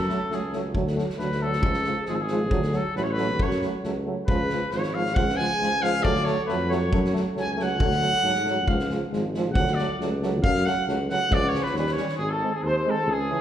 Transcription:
Already playing: trumpet A4
0.09 euphonium F#3, trombone A3, snare
0.29 tuba C#2, euphonium F#3, trombone A3, snare
0.34 trumpet G#4
0.52 euphonium F#3, trombone A3, snare
0.74 tuba D2, euphonium F#3, trombone A3, kick
0.87 snare
0.95 euphonium F#3, trombone A3, snare
1.10 snare
1.18 tuba D2, euphonium F#3, trombone A3, trumpet B4, snare
1.32 snare
1.41 euphonium F#3, trombone A3, trumpet A4
1.53 snare
1.62 tuba C#2, euphonium F3, trombone G#3, kick
1.74 snare
1.84 euphonium F3, trombone G#3, snare
2.06 tuba G#1, trombone G#3, trumpet G#4, snare
2.10 euphonium F3
2.15 trumpet A4
2.21 trumpet G#4
2.28 euphonium F3, trombone G#3, snare
2.50 tuba D2, euphonium F#3, trombone A3, kick
2.62 snare
2.73 euphonium F#3, trombone A3, trumpet A4, snare
2.95 tuba A1, euphonium F#3, trombone A3, trumpet B4, snare
3.03 trumpet C#5
3.12 trumpet B4
3.17 euphonium F#3, trombone A3, snare
3.39 tuba F#2, euphonium F#3, trombone A3, trumpet C#5, kick
3.51 snare
3.62 euphonium F#3, trombone A3, snare
3.83 tuba C#2, euphonium F#3, trombone A3, snare
4.06 euphonium F#3, trombone A3
4.27 tuba C#2, euphonium F3, trombone G#3, trumpet B4, kick
4.50 euphonium F3, trombone G#3, snare
4.71 tuba G#1, euphonium F3, trombone G#3, trumpet C#5, snare
4.83 snare
4.94 euphonium F3, trombone G#3, trumpet F5
5.06 snare
5.15 tuba C#2, euphonium F3, trombone G#3, trumpet F#5, kick
5.29 snare
5.36 euphonium F3, trombone G#3, trumpet G#5, snare
5.60 tuba C#2, euphonium F3, trombone G#3, snare
5.80 euphonium F3, trombone G#3, trumpet F5, snare
6.03 tuba D2, euphonium F#3, trombone A3, trumpet D5, kick
6.16 snare
6.24 trombone A3, trumpet C#5, snare
6.28 euphonium F#3
6.44 trombone A3, trumpet B4 C#5
6.48 tuba F2, euphonium F#3, snare
6.70 euphonium F#3, trombone A3, trumpet C#5, snare
6.91 tuba F#2, euphonium F#3, trombone A3, kick
7.05 snare
7.12 trombone A3, snare
7.17 euphonium F#3
7.34 tuba C#2, euphonium F#3, trombone A3, snare
7.40 trumpet G#5
7.53 trombone A3, trumpet G#5
7.59 euphonium F#3, trumpet F#5, snare
7.80 tuba D2, euphonium F#3, trombone A3, kick
7.91 snare
8.01 euphonium F#3, trombone A3, snare
8.13 snare
8.23 tuba G#2, euphonium F#3, trombone A3, snare
8.35 snare
8.44 trombone A3, snare
8.49 euphonium F#3
8.67 tuba C#2, trombone G#3, trumpet F5, kick
8.71 euphonium F3
8.79 snare
8.89 trombone G#3, snare
8.94 euphonium F3
9.12 tuba G#1, euphonium F3, trombone G#3, snare
9.34 euphonium F3, trombone G#3, snare
9.53 tuba D2, trumpet F#5, kick
9.57 euphonium F#3, trombone A3
9.67 snare
9.74 trumpet D5, snare
9.79 euphonium F#3, trombone A3
9.99 tuba C#2, euphonium F#3, trombone A3, snare
10.21 euphonium F#3, trombone A3, snare
10.42 tuba F#2, euphonium F#3, trombone A3, trumpet F5, kick
10.55 snare
10.65 euphonium F#3, trombone A3, trumpet F#5, snare
10.87 tuba C#2, euphonium F#3, trombone A3, snare
11.10 euphonium F#3, trombone A3, trumpet F#5, snare
11.30 tuba C#2, euphonium F3, trombone C#4, trumpet D5, kick
11.48 trumpet C#5
11.54 euphonium F3, trombone C#4, snare
11.63 trumpet B4, snare
11.73 tuba D#2, trombone C#4, snare
11.78 euphonium G3, trumpet B4
11.87 snare
11.92 trumpet C#5
11.97 euphonium G3, trombone C#4, snare
12.09 snare
12.18 tuba G#1, trumpet G#4
12.22 flugelhorn G#4
12.30 trumpet A4, flugelhorn A4
12.42 euphonium G#3, trombone C4
12.53 trumpet G#4, flugelhorn G#4
12.63 tuba D#2, trumpet C5
12.67 flugelhorn C5
12.74 trumpet C5, flugelhorn C5
12.86 euphonium G#3, trombone C4, trumpet A4
12.90 flugelhorn A4
13.06 tuba C#2, trumpet G#4
13.13 flugelhorn G#4
13.29 euphonium E3, trombone C#4

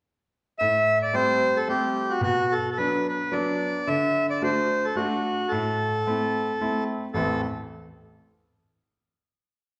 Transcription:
0.59 grand piano A2, accordion E5
1.02 accordion D5
1.13 grand piano G3 A3 C4, accordion C5
1.57 accordion A4
1.68 grand piano G3 A3 C4, accordion G4
2.10 accordion F#4
2.21 grand piano B2, accordion F#4
2.52 accordion A4
2.72 accordion A4
2.78 grand piano F#3 B3 D4, accordion B4
3.09 accordion B4
3.32 grand piano F#3 B3 D4, accordion D5
3.87 grand piano D3, accordion E5
4.30 accordion D5
4.41 grand piano A3 D4 F#4, accordion C5
4.85 accordion A4
4.96 grand piano A3 D4 F#4, accordion F#4
5.49 grand piano A2, accordion A4
6.07 grand piano A3 C4 E4
6.61 grand piano A3 C4 E4
7.14 grand piano A1 E2 E3 A3 C4 E4, accordion A4

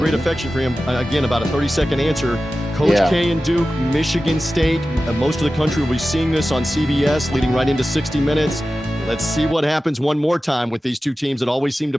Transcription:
Already playing: fiddle B4, tonewheel organ B4 G5 E6
0.03 fingered electric bass E1, overdriven electric guitar E2 B2 E3 G3 B3 E4, snare, ride
0.07 steel-string acoustic guitar G3 B3 E4, upright piano E4 G4 B4 E5, fiddle E5, tambourine
0.22 overdriven electric guitar E3 G3 B3 E4
0.38 muted overdriven electric guitar stroke, ride
0.42 fingered electric bass E1, steel-string acoustic guitar E3 G3 B3 E4, tambourine
0.56 overdriven electric guitar E3 G3 B3 E4
0.76 fingered electric bass E1, steel-string acoustic guitar E2 B2 E3 G3 B3 E4, upright piano E4 G4 B4 E5, fiddle D5, ride
0.91 overdriven electric guitar E3 G3 B3 E4
1.07 fingered electric bass E1, overdriven electric guitar E3 G3 B3 E4
1.12 ride, tambourine
1.43 fingered electric bass E1, overdriven electric guitar E2 B2 E3 G3 B3 E4, steel-string acoustic guitar E3 G3, upright piano E4, snare, ride
1.47 steel-string acoustic guitar B3 E4, upright piano G4 B4 E5, tambourine
1.61 overdriven electric guitar E3 G3 B3 E4
1.78 fingered electric bass A1, overdriven electric guitar A2 E3 A3 C#4 E4, steel-string acoustic guitar E3 A3 C#4 E4, kick, ride
1.82 steel-string acoustic guitar A2, tonewheel organ C#4 A5, upright piano E4 A4 C#5 E5, fiddle C#5, tambourine
1.96 overdriven electric guitar A3 C#4 E4
2.12 fingered electric bass A1, overdriven electric guitar A2 E3 A3 C#4 E4
2.17 ride, tambourine
2.32 overdriven electric guitar A3 C#4 E4
2.50 fingered electric bass A1, steel-string acoustic guitar A3 C#4 E4, upright piano E4 A4 C#5 E5, ride, tambourine
2.84 fingered electric bass A1, overdriven electric guitar A2 E3 A3 C#4 E4, steel-string acoustic guitar E3 A3 C#4, upright piano C#4 E4 A4 E5, tambourine
2.88 steel-string acoustic guitar E4, mandolin F5, snare, ride
3.03 overdriven electric guitar A3 C#4 E4, mandolin C5
3.21 fingered electric bass A1, steel-string acoustic guitar A3 C#4 E4, muted overdriven electric guitar stroke, ride, tambourine
3.37 overdriven electric guitar A3 C#4 E4
3.55 fingered electric bass A1, steel-string acoustic guitar A2 E3 A3 C#4 E4, upright piano E4 A4 C#5 E5, ride
3.61 mandolin A4
3.72 overdriven electric guitar A3 C#4 E4
3.90 fingered electric bass A1, overdriven electric guitar E3 A3 C#4 E4, ride
4.25 fingered electric bass A1, overdriven electric guitar A2 E3 A3 C#4 E4, steel-string acoustic guitar E3 A3 C#4 E4, upright piano E4 A4 C#5 E5, snare, ride, tambourine
4.43 overdriven electric guitar A3 C#4 E4
4.60 fingered electric bass D2, overdriven electric guitar E3 A3 C#4 E4, fiddle B4, kick, ride, tambourine
4.76 overdriven electric guitar A3 C#4 E4
4.94 fingered electric bass E1, overdriven electric guitar E2 B2 E3 G3 B3 E4, steel-string acoustic guitar E2 B2 E3, upright piano E4 G4 B4 E5, kick, crash, tambourine
4.98 steel-string acoustic guitar G3 B3 E4, tonewheel organ B4 G5 E6
5.14 overdriven electric guitar E3 G3 B3 E4
5.31 fingered electric bass E1, steel-string acoustic guitar E3 G3 B3 E4, upright piano E4 G4 B4 E5, ride, tambourine
5.65 overdriven electric guitar E2 B2 E3 G3 B3 E4, steel-string acoustic guitar E3 G3 B3, upright piano E4 G4 B4 E5, fiddle E5, snare, ride, tambourine
5.69 fingered electric bass E1, steel-string acoustic guitar E4
5.83 overdriven electric guitar E3 G3 B3 E4
6.00 fingered electric bass E1, steel-string acoustic guitar G3 B3 E4, fiddle D5, muted overdriven electric guitar stroke, ride, tambourine
6.04 steel-string acoustic guitar E3
6.18 overdriven electric guitar E3 G3 B3 E4
6.34 steel-string acoustic guitar E2 B2 E3, fiddle E5, ride
6.38 fingered electric bass E1, steel-string acoustic guitar G3 B3 E4, upright piano E4 G4 B4 E5
6.53 overdriven electric guitar E3 G3 B3 E4
6.70 fingered electric bass E1, overdriven electric guitar E3 G3 B3 E4, ride, tambourine
7.06 fingered electric bass E1, overdriven electric guitar E2 B2 E3 G3 B3 E4, steel-string acoustic guitar E3 G3 B3 E4, upright piano E4 G4 B4 E5, snare, ride, tambourine
7.24 overdriven electric guitar E3 G3 B3 E4
7.40 fingered electric bass A1, overdriven electric guitar A2 E3 A3, steel-string acoustic guitar A3 C#4 E4, upright piano C#5 E5, fiddle F#5, kick, ride
7.44 steel-string acoustic guitar A2 E3, overdriven electric guitar C#4 E4, upright piano E4 A4, tonewheel organ C#5 A5, tambourine
7.60 overdriven electric guitar A3 C#4 E4
7.75 fingered electric bass A1, overdriven electric guitar A2 E3 A3 C#4 E4, fiddle E5, ride, tambourine
7.95 overdriven electric guitar A3 C#4 E4
8.10 steel-string acoustic guitar A3 C#4 E4, upright piano E4 E5, fiddle C#5, ride
8.14 fingered electric bass A1, upright piano A4 C#5, tambourine
8.47 fingered electric bass A1, overdriven electric guitar A2 E3 A3 C#4 E4, steel-string acoustic guitar E3 A3 C#4 E4, upright piano E4 A4 C#5 E5, snare, ride, tambourine
8.65 overdriven electric guitar A3 C#4 E4
8.82 fingered electric bass A1, steel-string acoustic guitar A3 C#4 E4, muted overdriven electric guitar stroke, ride, tambourine
8.99 overdriven electric guitar A3 C#4 E4
9.19 fingered electric bass A1, steel-string acoustic guitar A2 E3 A3 C#4 E4, upright piano E4 A4 C#5 E5, mandolin E5, ride, tambourine
9.35 overdriven electric guitar A3 C#4 E4

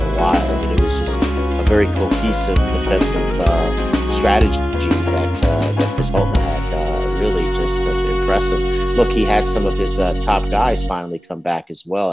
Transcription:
Already playing: sub bass G#1, upright piano G#2, tonewheel organ C3 G#3 E4 F#4 B4, saxophone section E4 F#4 B4
0.16 upright piano G#3 C4 E4 F#4 B4, saxophone section F#4, ride
0.32 sub bass B1, saxophone section B3 C4 E4, snare, ride
0.48 upright piano G#3 C4 E4 F#4 B4
0.62 sub bass C2, ride
0.76 sub bass C#2, upright piano C#3 C#4 F4 G#4, tonewheel organ G#3 C#4 F5, saxophone section C#4 F4 G#4, kick, ride
1.06 sub bass B1, upright piano C#4 F4 A#4, ride
1.13 saxophone section C#4 F#4
1.22 sub bass C#2, snare, ride
1.36 upright piano C#4 F4 B4
1.50 saxophone section F4, ride
1.64 sub bass F2, saxophone section G#3 D#4, upright piano C#4 F4 A#4, kick, ride
1.94 saxophone section C#4, upright piano C#4 F4 B4, snare, ride
2.10 sub bass G#1, saxophone section G#3 C#4 F4, snare, ride
2.26 upright piano C#4 F4 B4
2.41 ride
2.54 sub bass C2, upright piano C3 G#3 C4 D#4 F#4 C5, tonewheel organ D#3 F#3 G#3 C4 F#4, saxophone section D#4 F#4, kick, ride
2.84 sub bass A#1, upright piano G#3 C4 D#4 F#4 A#4, ride
2.99 sub bass F#1, saxophone section G#4, snare, ride
3.15 upright piano G#3 C4 D#4 F#4 A#4
3.30 saxophone section A#4, ride
3.39 snare
3.46 sub bass G#1, upright piano G#3 C4 D#4 F#4 C5, saxophone section D#4 G#4, kick, ride
3.77 upright piano G#3 C4 D#4 F#4 C5, snare, ride
3.92 sub bass B1, saxophone section D#4 F#4, snare, ride
4.08 upright piano G#3 C4 D#4 F#4 G#4
4.24 sub bass C2, ride
4.41 sub bass C#2, upright piano C#3 C#4 F4 G#4, saxophone section G#3 C#4 F4, tonewheel organ G#3 C#4 F4, kick, ride
4.73 sub bass D#2, upright piano C#4 F4 B4, ride
4.90 sub bass F2, snare, ride
5.06 upright piano C#4 F4 A#4
5.24 ride
5.34 snare
5.42 sub bass G#2, upright piano C#4 F4 B4, kick, snare
5.61 snare
5.77 upright piano C#4 F4 B4 G#5, snare
5.87 upright piano G#5
5.97 sub bass E1, upright piano F5, mid tom
6.15 upright piano C#4 F4 B4, floor tom
6.32 sub bass F#1, upright piano F#2 F#3 C#4 F5, tonewheel organ F#3 C#4 A#4 F5, saxophone section F#4, kick, crash
6.36 upright piano A#4

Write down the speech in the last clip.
a while. I mean, it was just a very cohesive defensive uh, strategy that uh, that Chris Holtmann had. Uh, really, just uh, impressive. Look, he had some of his uh, top guys finally come back as well.